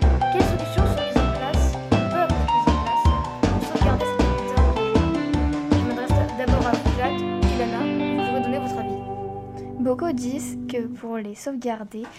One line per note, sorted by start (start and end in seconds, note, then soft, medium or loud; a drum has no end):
0.01 0.19 C2 loud
0.01 0.38 B2 medium
0.01 0.14 C5 medium
0.01 0.14 E5 medium
0.01 0.14 G5 loud
0.01 kick loud
0.01 ride medium
0.21 0.33 C5 medium
0.21 0.33 E5 medium
0.21 0.41 G5 loud
0.21 0.33 G5 medium
0.21 muted upright bass stroke medium
0.21 ride medium
0.40 0.57 F1 loud
0.40 0.76 A2 loud
0.40 0.52 C5 loud
0.40 0.52 E5 medium
0.40 0.96 E5 loud
0.40 0.52 G5 loud
0.40 snare loud
0.40 ride medium
0.59 0.70 C5 medium
0.59 0.71 E5 medium
0.59 0.71 G5 medium
0.59 muted upright bass stroke medium
0.59 snare soft
0.59 ride medium
0.78 0.95 G1 medium
0.78 1.50 G2 medium
0.78 0.89 B4 loud
0.78 0.90 D5 medium
0.78 0.90 G5 loud
0.78 kick loud
0.78 ride medium
0.97 1.09 B4 medium
0.97 1.16 D5 loud
0.97 1.09 D5 medium
0.97 1.09 G5 medium
0.97 muted upright bass stroke medium
0.97 ride medium
1.15 1.33 B1 loud
1.15 1.52 D3 medium
1.15 1.52 G3 medium
1.15 1.52 B3 loud
1.15 1.53 G4 medium
1.15 1.27 B4 medium
1.15 1.27 D5 medium
1.15 1.35 E5 loud
1.15 1.28 G5 loud
1.15 snare loud
1.15 ride medium
1.34 1.47 B4 medium
1.34 1.90 D5 medium
1.34 1.47 D5 medium
1.34 1.47 G5 medium
1.34 muted upright bass stroke medium
1.34 ride medium
1.53 1.71 C2 medium
1.53 2.26 C3 medium
1.53 1.65 C5 medium
1.53 1.66 E5 medium
1.53 1.66 G5 medium
1.53 kick loud
1.53 ride loud
1.72 1.84 C5 medium
1.72 1.85 E5 medium
1.72 1.85 G5 medium
1.72 muted upright bass stroke medium
1.72 ride medium
1.91 2.09 A2 loud
1.91 2.10 E3 medium
1.91 2.10 G3 loud
1.91 2.10 C4 loud
1.91 2.09 E4 medium
1.91 2.04 C5 loud
1.91 2.29 E5 loud
1.91 2.04 E5 medium
1.91 2.04 G5 loud
1.91 snare loud
1.91 ride medium
2.10 2.30 C4 medium
2.10 2.29 E4 medium
2.10 2.23 C5 medium
2.10 2.23 E5 medium
2.10 2.23 G5 medium
2.10 muted upright bass stroke medium
2.10 ride medium
2.29 2.47 D2 medium
2.29 2.66 D3 medium
2.29 2.41 D5 loud
2.29 2.41 F#5 loud
2.29 2.41 A5 loud
2.29 kick loud
2.29 ride medium
2.48 2.60 D5 medium
2.48 2.60 F#5 medium
2.48 2.67 A#5 loud
2.48 2.60 B5 medium
2.48 muted upright bass stroke medium
2.48 ride medium
2.67 2.85 D2 medium
2.67 2.85 D3 medium
2.67 2.86 A3 loud
2.67 2.86 D4 medium
2.67 2.84 F#4 loud
2.67 2.79 D5 medium
2.67 2.79 F#5 medium
2.67 2.80 A5 loud
2.67 2.86 C6 medium
2.67 snare loud
2.67 ride medium
2.85 3.05 D4 soft
2.85 3.04 F#4 medium
2.85 2.98 D5 medium
2.85 2.98 A5 medium
2.85 3.05 A#5 medium
2.85 muted upright bass stroke medium
2.85 ride medium
3.05 3.23 D2 medium
3.05 3.41 B2 medium
3.05 3.17 D5 medium
3.05 3.17 F#5 medium
3.05 3.17 A5 medium
3.05 3.24 C6 medium
3.05 kick loud
3.05 ride medium
3.24 3.36 D5 medium
3.24 3.36 F#5 medium
3.24 3.80 A5 loud
3.24 3.36 A5 medium
3.24 muted upright bass stroke medium
3.24 ride medium
3.43 3.60 F#1 loud
3.43 3.79 A2 medium
3.43 3.55 D5 loud
3.43 3.55 F#5 medium
3.43 3.55 A5 loud
3.43 snare loud
3.43 ride medium
3.62 3.74 D5 medium
3.62 3.74 F#5 medium
3.62 3.74 A5 medium
3.62 muted upright bass stroke medium
3.62 snare medium
3.75 snare medium
3.81 3.95 G1 loud
3.81 4.54 G2 medium
3.81 3.93 D5 loud
3.81 3.93 G5 loud
3.81 3.93 B5 loud
3.81 kick loud
3.81 ride medium
4.00 4.74 B4 loud
4.00 4.12 D5 medium
4.00 4.12 G5 medium
4.00 4.12 B5 medium
4.00 muted upright bass stroke medium
4.00 ride medium
4.19 4.33 B1 loud
4.19 4.37 D3 medium
4.19 4.38 G3 medium
4.19 4.38 B3 medium
4.19 4.36 G4 loud
4.19 4.31 D5 medium
4.19 4.31 G5 medium
4.19 4.31 B5 medium
4.19 snare loud
4.19 ride medium
4.38 4.57 B3 medium
4.38 4.56 G4 medium
4.38 4.50 D5 medium
4.38 4.50 G5 medium
4.38 4.50 B5 medium
4.38 muted upright bass stroke medium
4.38 ride medium
4.57 4.71 C2 medium
4.57 5.29 C3 medium
4.57 4.69 E5 loud
4.57 4.69 G5 loud
4.57 4.69 C6 loud
4.57 kick loud
4.57 ride medium
4.76 4.95 A4 medium
4.76 4.88 E5 medium
4.76 4.88 G5 medium
4.76 4.88 C6 medium
4.76 muted upright bass stroke medium
4.76 ride medium
4.94 5.09 E2 loud
4.94 5.13 E3 medium
4.94 5.14 G3 medium
4.94 5.14 C4 medium
4.94 5.14 E4 medium
4.94 5.13 E4 loud
4.94 5.07 E5 medium
4.94 5.07 G5 medium
4.94 5.07 C6 medium
4.94 kick medium
4.94 snare loud
4.94 ride medium
5.14 5.33 C4 medium
5.14 6.25 D4 medium
5.14 5.32 E4 medium
5.14 5.26 E5 medium
5.14 5.26 G5 medium
5.14 5.26 C6 medium
5.14 muted upright bass stroke medium
5.14 ride medium
5.33 5.47 D2 medium
5.33 5.69 D3 medium
5.33 5.45 D5 loud
5.33 5.45 F#5 medium
5.33 5.45 A5 loud
5.33 kick loud
5.33 ride medium
5.53 5.64 D5 medium
5.53 5.64 F#5 medium
5.53 5.64 C6 medium
5.53 muted upright bass stroke medium
5.53 snare soft
5.53 ride medium
5.70 5.86 F#2 medium
5.70 5.89 D3 medium
5.70 5.90 A3 medium
5.70 5.90 D4 medium
5.70 5.89 F#4 medium
5.70 5.83 D5 medium
5.70 5.83 F#5 medium
5.70 5.83 B5 loud
5.70 snare loud
5.70 ride medium
5.90 6.09 D4 soft
5.90 6.08 F#4 medium
5.90 6.02 D5 medium
5.90 6.02 F#5 medium
5.90 6.02 B5 medium
5.90 muted upright bass stroke medium
5.90 ride medium
6.09 6.24 G2 medium
6.09 6.46 B2 medium
6.09 6.21 D5 loud
6.09 6.21 F#5 loud
6.09 6.21 A5 loud
6.09 kick loud
6.09 ride medium
6.28 6.40 D5 medium
6.28 6.40 F#5 medium
6.28 6.40 A5 loud
6.28 muted upright bass stroke medium
6.28 ride medium
6.47 6.61 A1 loud
6.47 6.84 A2 medium
6.47 6.59 D5 medium
6.47 6.59 F#5 medium
6.47 6.59 A5 loud
6.47 kick medium
6.47 snare medium
6.60 snare medium
6.66 6.78 D5 medium
6.66 6.78 F#5 medium
6.66 6.78 A5 medium
6.66 muted upright bass stroke medium
6.73 snare loud
6.83 6.96 G1 medium
6.83 7.41 G2 medium
6.83 7.42 B2 medium
6.83 7.43 D3 medium
6.83 7.43 G3 medium
6.83 6.95 D5 medium
6.83 6.96 G5 medium
6.83 kick loud
6.83 snare medium
6.87 7.44 B3 medium
6.87 7.44 G4 medium
6.87 6.97 B5 medium
7.04 7.78 F4 loud
7.40 10.61 G1 medium
7.40 10.92 G2 medium
7.40 10.92 B2 medium
7.40 10.93 D3 medium
7.40 10.94 G3 medium
7.40 10.94 B3 medium
7.40 10.59 D5 medium
7.40 10.61 G5 medium
7.40 10.62 B5 medium
7.40 kick loud
7.40 crash medium
7.45 10.95 G4 loud
7.80 7.98 D4 medium
8.00 8.18 D4 medium
8.18 11.35 G4 medium